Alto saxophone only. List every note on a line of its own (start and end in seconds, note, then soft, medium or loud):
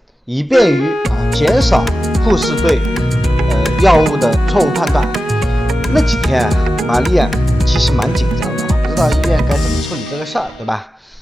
0.53 0.81 F4 medium
0.80 1.36 G#4 loud
1.34 1.90 A#4 loud
1.89 2.17 G#4 loud
2.16 2.43 F#4 loud
2.43 3.27 A#4 loud
3.25 4.09 B4 loud
4.07 4.36 G#4 loud
4.34 4.88 F#4 loud
4.89 5.14 F#4 loud
5.16 5.72 G#4 loud
5.71 6.27 A#4 loud
6.26 6.54 G#4 loud
6.53 6.81 F#4 medium
6.80 7.34 A#4 medium
7.62 8.45 B4 medium
8.43 8.72 C#5 medium
8.71 9.52 D#5 loud
9.52 9.77 D#5 medium